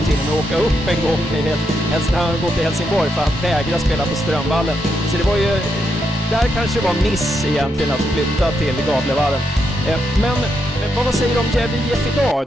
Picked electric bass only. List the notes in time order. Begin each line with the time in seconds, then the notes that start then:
0.11 A1
0.51 D2
0.90 A1
1.30 A1
1.69 A1
2.09 E1
2.49 A1
2.88 A1
3.27 A1
3.66 D2
4.05 A1
4.45 A1
4.85 A1
5.24 E1
5.64 A1
6.02 A1
6.42 D2
6.82 G2
7.21 D2
7.60 D2
7.99 D2
8.39 A1
8.79 D2
9.18 F#1
9.57 G1
9.96 C2
10.36 G1
10.75 G1
11.14 G1
11.54 D2
11.93 G1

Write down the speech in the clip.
till och med åka upp en gång med när han gått till Helsingborg, för han vägrade spela på Strömvallen. Så det var ju... Eh, där kanske det var en miss egentligen att flytta till Gavlevallen. Eh, men vad säger du om Gävle IF idag